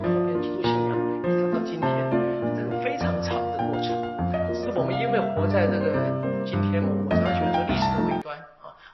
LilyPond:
<<
  \new Staff \with { instrumentName = "Grand piano" } { \time 2/4 \key bes \major \tempo 4 = 102 r2 | r4 c''8 d''8~ | d''8 f''8 d''8 f''8 | g''16 f''8 f''8 ees''8 d''16~ |
d''16 f''8 e''8 d''8 c''16 | d''8 c''8 r4 | ees''16 f''8 g''8 a''8 g''16 | }
  \new Staff \with { instrumentName = "Grand piano" } { \time 2/4 \key bes \major <f d''>8 <bes d' f'>8 <bes, bes''>8 <bes d' f'>8 | <f c''>8 <a c' f'>8 <c a''>8 <a c' f'>8 | <bes, d'>8 <bes f'>8 f,8 <bes f'>8 | <bes, d'>8 <bes f'>8 f,8 <bes f'>8 |
<c e'>8 <g bes c'>8 g,8 <g bes c'>8 | <c e'>8 <g bes c'>8 g,8 <g bes c'>8 | <f, a>8 <f a ees'>8 c,8 <f a ees'>8 | }
>>